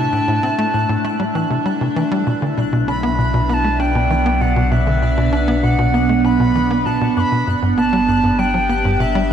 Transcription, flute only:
0.00 1.65 A5 loud
2.88 3.49 B5 loud
3.49 3.55 B5 medium
3.54 3.81 A5 loud
3.80 4.43 G5 medium
4.41 4.73 F#5 medium
4.71 5.65 E5 medium
5.63 6.26 F#5 medium
6.25 6.87 B5 loud
6.86 7.16 A5 medium
7.16 7.48 B5 loud
7.16 7.21 D6 loud
7.78 8.40 A5 loud
8.39 9.02 G5 loud
9.00 9.33 E5 medium

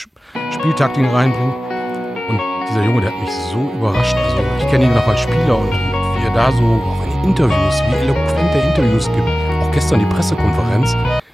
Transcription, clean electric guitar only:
0.37 0.59 B4 medium
0.60 0.82 C#5 medium
0.81 1.03 F#4 medium
1.03 1.25 G#4 medium
1.26 1.68 F#4 medium
1.71 2.13 F#4 medium
2.16 2.38 A#4 medium
2.38 2.61 C#5 medium
2.61 2.83 F#4 medium
2.82 3.25 A#4 medium
3.27 3.72 G#4 medium
3.72 3.95 F#4 medium
3.94 4.16 B4 medium
4.16 4.39 C#5 medium
4.38 4.60 F#4 medium
4.61 4.82 G#4 medium
4.83 5.25 F#4 medium
5.28 5.70 F#4 medium
5.72 5.93 A#4 medium
5.94 6.17 C#5 medium
6.16 6.38 F#4 medium
6.39 6.83 A#4 medium
6.83 7.28 G#4 medium
7.28 7.50 F#4 medium
7.51 7.72 C#5 medium
7.73 7.95 D#5 medium
7.95 8.16 G#4 medium
8.16 8.38 A#4 medium
8.38 8.80 G#4 medium
8.83 9.25 G#4 medium
9.27 9.50 A#4 medium
9.50 9.71 F#4 medium
9.73 9.94 F#4 medium
9.94 10.36 G#4 medium
10.38 10.80 F#4 medium
10.83 11.04 A#4 medium
11.05 11.20 B4 medium

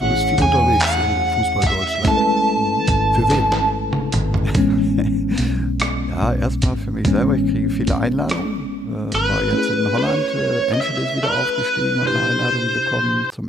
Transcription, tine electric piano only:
0.00 2.00 A3 medium
0.00 2.01 C#4 medium
0.00 2.02 E4 medium
0.00 2.03 G#4 medium
0.00 2.04 C#5 medium
2.03 4.50 A3 medium
2.03 4.51 C#4 medium
2.03 4.52 E4 medium
2.09 4.53 G#3 medium
2.09 2.14 A4 soft
2.17 4.57 B4 medium
4.57 5.77 G#3 soft
4.57 5.77 B3 soft
4.57 5.77 C#4 medium
7.06 9.51 G#3 soft
7.06 9.52 B3 soft
7.06 9.52 C#4 medium
9.52 12.00 A3 soft
9.52 12.00 C#4 soft
9.52 12.01 E4 soft
9.58 12.02 G#4 soft
9.58 12.03 B4 soft
12.02 13.30 C3 soft
12.02 13.30 D4 soft
12.02 13.30 E4 soft
12.07 13.30 G4 soft

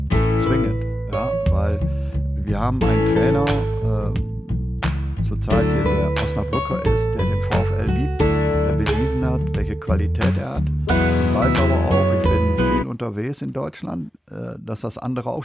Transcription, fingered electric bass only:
0.12 0.39 A1 medium
0.46 1.43 A1 medium
1.46 1.74 E2 medium
1.80 2.08 C#2 medium
2.14 2.41 C#2 medium
2.48 2.76 G#1 medium
2.81 3.09 A1 medium
3.15 3.42 A1 medium
3.49 3.76 G#1 medium
3.82 4.37 A1 medium
4.50 4.77 B1 medium
4.84 5.11 C#2 medium
5.17 5.45 G#1 medium
5.51 5.78 D2 medium
5.84 6.81 D2 medium
6.85 7.13 A1 medium
7.19 7.46 F#1 medium
7.53 7.80 F#1 medium
7.86 8.14 C#2 medium
8.20 8.48 D2 medium
8.54 8.81 D2 medium
8.87 9.15 C#2 medium
9.21 9.76 D2 medium
9.89 10.16 E2 medium
10.22 10.37 F#2 medium
10.56 10.84 D2 medium
10.89 11.32 E2 medium
11.42 11.54 D2 medium
11.57 11.85 E2 medium
11.90 12.18 F#2 medium
12.24 12.52 E2 medium
12.58 12.84 B1 medium

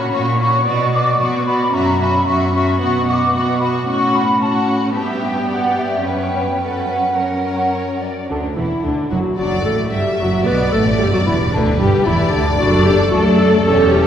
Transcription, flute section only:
0.00 0.13 B5 medium
0.13 0.39 C#6 medium
0.41 0.92 C#6 medium
0.94 1.20 D6 medium
1.19 1.46 C#6 medium
1.46 1.73 B5 medium
1.73 2.00 A#5 medium
1.99 2.26 B5 medium
2.26 2.53 C#6 medium
2.54 3.06 C#6 medium
3.09 3.35 D6 medium
3.34 3.40 C#6 medium
3.60 3.66 B5 medium
3.88 4.14 C#6 medium
4.15 4.41 B5 medium
4.42 4.69 A5 soft
4.69 4.75 F#5 soft
4.95 5.01 A5 soft
5.23 5.50 G5 soft
5.50 5.77 F#5 soft
5.78 6.06 E5 soft
6.07 6.62 G5 soft
6.63 8.02 F#5 soft

